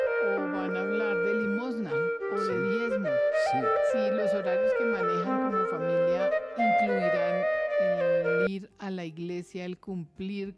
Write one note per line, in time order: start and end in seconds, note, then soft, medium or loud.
0.07 0.39 A#4 medium
0.38 0.70 D4 medium
0.69 1.61 A#4 medium
1.90 2.16 A#4 medium
2.20 2.37 G4 medium
2.35 2.51 A4 medium
2.49 2.90 A#4 medium
2.49 2.54 B4 medium
2.90 2.96 C5 medium
3.04 3.09 D#5 medium
3.08 3.31 D5 medium
3.33 3.48 D#5 medium
3.46 3.61 G5 medium
3.62 3.78 A4 medium
3.76 3.92 D5 medium
3.90 4.20 C5 medium
4.18 4.44 D5 medium
4.18 4.23 D#5 medium
4.44 4.74 C5 medium
4.72 4.98 A#4 medium
4.72 4.77 B4 medium
4.98 5.04 A#4 medium
5.03 5.24 A4 medium
5.25 5.51 C4 medium
5.51 5.66 A4 medium
5.65 5.78 A#4 medium
5.79 6.17 C5 medium
6.18 6.30 D5 medium
6.31 6.37 D#5 medium
6.58 6.86 F5 medium
6.88 7.01 B4 medium
7.01 7.18 D#5 medium
7.16 7.44 D5 medium
7.43 7.69 D#5 medium
7.70 7.96 D5 medium
7.96 8.02 D5 medium
8.01 8.23 C5 medium
8.24 8.47 A#4 medium